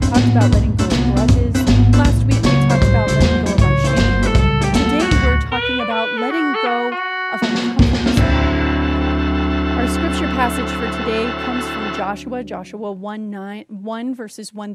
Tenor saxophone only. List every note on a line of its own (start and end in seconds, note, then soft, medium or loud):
2.46 2.73 C#5 loud
2.71 3.47 C5 loud
3.62 3.89 C#5 medium
3.87 4.28 C5 loud
4.26 4.37 A4 medium
4.38 4.65 A4 medium
4.63 4.74 G4 medium
4.75 5.03 A4 medium
5.01 5.39 F#4 medium
5.52 5.81 B4 loud
5.80 5.93 D5 medium
5.91 6.19 B4 medium
6.17 6.32 A4 medium
6.30 6.56 F#4 medium
6.55 6.68 A4 loud
6.67 6.91 F#4 medium
6.92 7.65 F#4 loud